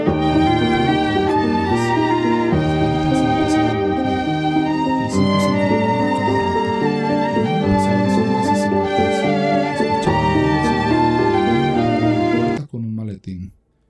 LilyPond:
<<
  \new Staff \with { instrumentName = "Violin section" } { \time 3/4 \key g \minor \tempo 4 = 72 g''4. a''8 bes''4 | g''2~ g''8 bes''8 | c'''8 bes''4. a''8 bes''16 g''16 | a''4. g''8 f''8 a''8 |
bes''8 a''4 g''8 f''4 | }
  \new Staff \with { instrumentName = "Ambient pad" } { \time 3/4 \key g \minor << { <g' ees''>2.~ | <g' ees''>2. | <g' d''>2.~ | <g' d''>2. |
<g' ees''>2. | } \\ { bes2. | c'2. | g2.~ | g2. |
bes2. | } >> }
  \new Staff \with { instrumentName = "Cello" } { \time 3/4 \key g \minor ees'8 f'8 g'8 ees'8 g'8 f'8 | ees'2~ ees'8 r8 | d'4 c'8 bes4. | d'8 c'8 d'2 |
g'4 f'4 ees'8 f'8 | }
  \new Staff \with { instrumentName = "Upright piano" } { \time 3/4 \key g \minor \tuplet 3/2 { ees,8 ees'8 bes8 ees'8 g'8 bes8 bes,8 ees'8 bes8 } | \tuplet 3/2 { ees,8 ees'8 c'8 ees'8 g'8 c'8 ees8 ees'8 c'8 } | \tuplet 3/2 { g,8 d'8 a8 d'8 g'8 a'8 d8 d'8 a8 } | \tuplet 3/2 { g,8 d'8 a8 d'8 g'8 a8 d8 d'8 a8 } |
\tuplet 3/2 { ees,8 ees'8 bes8 ees'8 g'8 bes8 bes,8 ees'8 bes8 } | }
>>